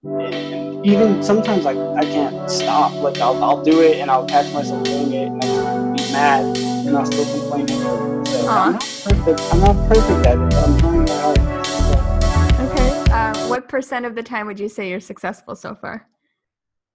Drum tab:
HH |-o-o-o-o|-o-o-o-o|-o-o-o-o|-o-o-o-o|
BD |--------|--------|--------|--------|

HH |-o-o-o-o|-o-o-o-o|
BD |o-o-o-o-|o-o-o-o-|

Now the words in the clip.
it. And even sometimes like I can't stop. Like I'll I'll do it and I'll catch myself doing it and I'll just be mad and I'll still complain anyway. So Aw. I'm not perfect. I'm not perfect at it, but I'm trying my hardest. So okay um, what percent of the time would you say you're successful so far